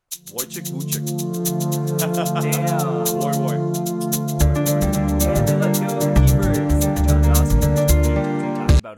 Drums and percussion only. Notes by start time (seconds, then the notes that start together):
0.12 cabasa
0.27 cabasa
0.39 cabasa
0.54 cabasa
0.65 cabasa
0.80 cabasa
0.92 cabasa
1.07 cabasa
1.19 cabasa
1.34 cabasa
1.46 cabasa
1.61 cabasa
1.72 cabasa
1.87 cabasa
1.99 cabasa
2.14 cabasa
2.26 cabasa
2.41 cabasa
2.52 cabasa
2.67 cabasa
2.79 cabasa
3.06 cabasa
3.21 cabasa
3.33 cabasa
3.48 cabasa
3.75 cabasa
3.86 cabasa
4.01 cabasa
4.13 cabasa
4.28 cabasa
4.40 cabasa
4.55 cabasa
4.66 cabasa
4.81 cabasa
4.93 cabasa
5.08 cabasa
5.20 cabasa
5.35 cabasa
5.47 cabasa
5.62 cabasa
5.74 cabasa
5.89 cabasa
6.01 cabasa
6.16 cabasa
6.28 cabasa
6.43 cabasa
6.54 cabasa
6.70 cabasa
6.81 cabasa
6.96 cabasa
7.08 cabasa
7.23 cabasa
7.35 cabasa
7.50 cabasa
7.62 cabasa
7.77 cabasa
7.89 cabasa
8.04 cabasa
8.69 kick, crash, cabasa